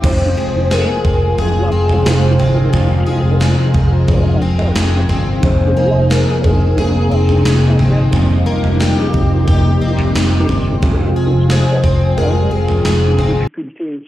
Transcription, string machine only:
0.04 5.40 C3 medium
0.04 5.40 F3 medium
0.04 8.09 G#3 medium
0.04 5.40 F4 medium
0.04 2.71 G#4 medium
2.74 5.41 A#4 medium
5.44 10.79 C3 medium
5.44 8.10 A#3 medium
5.44 10.79 D#4 medium
5.44 8.10 G#4 medium
8.13 10.80 G3 medium
8.13 10.80 A#3 medium
8.13 10.80 G4 medium
10.83 13.47 C3 medium
10.83 13.47 F3 medium
10.83 13.47 G#3 medium
10.83 13.47 F4 medium
10.83 13.47 G#4 medium

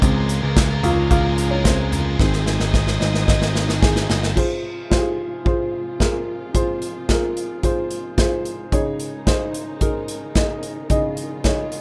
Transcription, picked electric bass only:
0.02 0.40 C#2 loud
0.43 0.81 C#2 medium
0.83 1.09 C#2 medium
1.11 2.15 C#2 medium
2.20 2.57 G#1 medium
2.60 2.98 G#1 medium
3.01 3.26 G#1 medium
3.28 4.06 G#1 medium
4.10 4.35 G1 medium

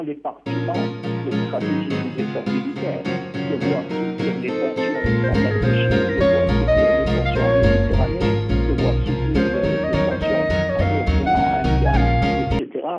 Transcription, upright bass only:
5.04 5.31 A#2 medium
5.32 5.60 G#2 medium
5.61 5.88 A#2 medium
5.89 6.17 F#2 medium
6.18 6.46 F2 medium
6.47 6.75 A#1 medium
6.75 7.04 C#2 medium
7.05 7.32 C2 medium
7.33 7.61 A#1 medium
7.62 7.90 F#1 medium
7.91 8.07 F1 medium
8.09 muted upright bass stroke soft
8.21 8.49 G#1 medium
8.49 8.77 A#1 medium
8.78 9.05 B1 medium
9.06 9.33 C2 medium
9.34 9.62 C#2 medium
9.63 9.91 D#2 medium
9.93 10.20 E2 medium
10.21 10.48 D#2 medium
10.49 10.77 F2 medium
10.79 11.06 F#2 medium
11.07 11.23 D#2 medium
11.24 muted upright bass stroke soft
11.35 11.63 C#2 medium
11.64 11.92 C2 medium
11.93 12.21 A#1 medium
12.22 12.50 C#2 medium
12.50 12.59 A#1 medium

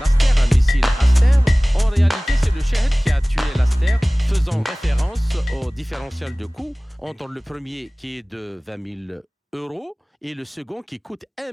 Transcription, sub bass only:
0.04 0.44 E1 medium
0.51 0.92 E1 medium
1.00 1.40 B1 loud
1.47 1.88 E1 medium
1.96 2.07 E2 loud
2.28 2.50 E1 loud
2.60 3.00 E1 medium
3.06 3.47 E1 medium
3.55 3.95 B1 loud
4.02 4.43 A1 loud
4.51 4.62 A2 medium
4.83 5.05 A1 loud
5.14 5.55 A1 medium
5.62 6.03 A1 medium
6.10 6.50 E2 loud
6.58 6.99 A1 loud
7.06 7.17 A2 loud
7.38 7.60 A1 loud
7.70 8.19 A1 medium
8.17 8.67 A2 loud
8.66 9.06 A1 loud

